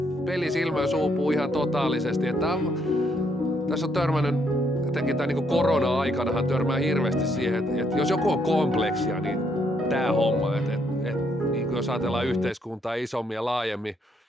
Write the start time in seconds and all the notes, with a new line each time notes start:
Already playing: F#2 C#3 C#4 F#4 A#4
0.17 C#4
0.45 F#4 D#5
0.71 G#2 C#5
1.01 F#3
1.27 B3 D#4
1.52 D#3 B4
1.81 B3 D#4 A#4
2.09 F#3
2.33 G#2 G#4
2.61 D#3
2.85 B3 D#4 F#4
3.14 F#3
3.39 B3 D#4
3.67 D#3
3.95 C#3
4.22 B3
4.47 B3 C#4 G#4
4.75 F3
4.99 B3 C#4 D#5
5.26 B3
5.50 F#2 C#5
5.78 F#3
6.03 A#3 C#4
6.29 C#3 B4
6.56 A#3 C#4 A#4
6.86 F#3
7.12 G#2 D#5
7.40 F#3
7.67 G#3 B3
7.92 D#3 F#5
8.18 G#3 B3 G#5
8.47 F#3
8.71 G#2 F#5
8.99 D#3
9.25 G#3 B3 F5
9.54 F#3
9.79 G#3 B3 D#5
10.06 D#3 C#5
10.32 C#3 B4
10.61 G#3
10.88 G#3 C#4
11.13 F3 A#4
11.40 G#3 C#4 G#4
11.69 G#3
11.98 F#2 A#4
12.29 F#3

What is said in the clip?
pelisilmä suupuu ihan totaalisesti, että tässä on törmännyt etenkin tämä niin korona-aikanahan törmää hirveästi siihen, että, että jos joku on kompleksia, niin tämä homma, että, että, että niin kuin jos ajatellaan yhteiskuntaa isommin ja laajemmin,